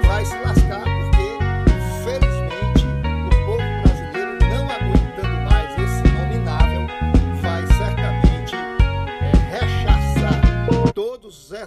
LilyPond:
<<
  \new Staff \with { instrumentName = "Glockenspiel" } { \time 4/4 \key fis \major \tempo 4 = 110 r1 | r1 | r1 | r1 |
r2. r8 ais''8 | }
  \new Staff \with { instrumentName = "Tine electric piano" } { \time 4/4 \key fis \major r1 | r1 | r1 | r1 |
r2. r8 ais'8 | }
  \new Staff \with { instrumentName = "Clean electric guitar" } { \time 4/4 \key fis \major <cis' ais'>8 <ais fis'>4 <cis' ais'>8 <cis' gis'>8 <ais fis'>8 <fis dis'>4 | <fis' cis''>8 <dis' b'>4 <cis' ais'>8 <dis' b'>8 <b gis'>4 <ais fis'>8 | <cis' ais'>8 <b gis'>4 <ais fis'>8 <cis' gis'>8 <ais fis'>8 <ais fis'>4 | <dis' ais'>8 <b gis'>4 <ais fis'>8 <dis' ais'>8 <b gis'>4 <ais fis'>8 |
<cis' ais'>8 <b gis'>4 <ais fis'>8 <cis' gis'>8 <gis eis'>8 <gis eis'>4 | }
  \new Staff \with { instrumentName = "Picked electric bass" } { \clef bass \time 4/4 \key fis \major fis,,8 r16 fis,,8 r16 fis,,8. r16 fis,,8 ais,,8 fis,,8 | b,,8 r16 b,,16 cis,8 dis,8 fis,,8 gis,,4 r8 | ais,,8 r16 ais,,8 r16 ais,,8. r16 ais,,8 cis,8 ais,,8 | dis,8 r16 dis,16 eis,8 fis,8 ais,,8 ais,,4 r8 |
fis,,8 r16 fis,,8 r16 fis,,8 cis,8 cis,8 ais,,8 b,,8 | }
  \new DrumStaff \with { instrumentName = "Drums" } \drummode { \time 4/4 <hh bd>4 <hh bd sn>4 <hh bd>4 <hh bd sn>4 | <hh bd>4 <hh bd sn>4 <hh bd>4 <hh bd sn>4 | <hh bd>4 <hh bd sn>4 <hh bd>4 <hh bd sn>4 | <hh bd>4 <hh bd sn>4 <hh bd>4 <hh bd sn>4 |
<hh bd>4 <hh bd sn>4 <bd sn>8 sn16 sn16 <bd sn>8 sn16 sn16 | }
>>